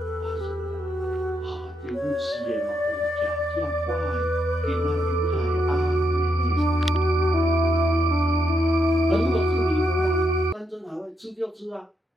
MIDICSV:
0, 0, Header, 1, 4, 480
1, 0, Start_track
1, 0, Tempo, 769231
1, 12, Time_signature, 3, 2, 24, 8
1, 6568, End_track
2, 0, Start_track
2, 0, Title_t, "Synth texture"
2, 0, Program_c, 0, 99
2, 1452, Note_on_c, 0, 86, 77
2, 6568, Note_off_c, 0, 86, 0
2, 6568, End_track
3, 0, Start_track
3, 0, Title_t, "Alto flute"
3, 0, Program_c, 1, 73
3, 8, Note_on_c, 1, 69, 87
3, 253, Note_on_c, 1, 67, 73
3, 263, Note_off_c, 1, 69, 0
3, 494, Note_on_c, 1, 66, 80
3, 503, Note_off_c, 1, 67, 0
3, 1045, Note_off_c, 1, 66, 0
3, 1213, Note_on_c, 1, 73, 90
3, 1450, Note_on_c, 1, 74, 105
3, 1459, Note_off_c, 1, 73, 0
3, 2411, Note_off_c, 1, 74, 0
3, 2419, Note_on_c, 1, 71, 86
3, 2894, Note_on_c, 1, 69, 89
3, 2903, Note_off_c, 1, 71, 0
3, 3325, Note_on_c, 1, 67, 53
3, 3335, Note_off_c, 1, 69, 0
3, 3369, Note_on_c, 1, 66, 79
3, 3378, Note_off_c, 1, 67, 0
3, 3922, Note_off_c, 1, 66, 0
3, 4088, Note_on_c, 1, 62, 79
3, 4337, Note_on_c, 1, 66, 89
3, 4346, Note_off_c, 1, 62, 0
3, 4579, Note_on_c, 1, 64, 85
3, 4588, Note_off_c, 1, 66, 0
3, 5059, Note_on_c, 1, 62, 70
3, 5069, Note_off_c, 1, 64, 0
3, 5296, Note_on_c, 1, 64, 81
3, 5305, Note_off_c, 1, 62, 0
3, 5776, Note_on_c, 1, 66, 80
3, 5786, Note_off_c, 1, 64, 0
3, 6568, Note_off_c, 1, 66, 0
3, 6568, End_track
4, 0, Start_track
4, 0, Title_t, "Sub bass"
4, 0, Program_c, 2, 38
4, 0, Note_on_c, 2, 40, 84
4, 1427, Note_off_c, 2, 40, 0
4, 1452, Note_on_c, 2, 40, 85
4, 6568, Note_off_c, 2, 40, 0
4, 6568, End_track
0, 0, End_of_file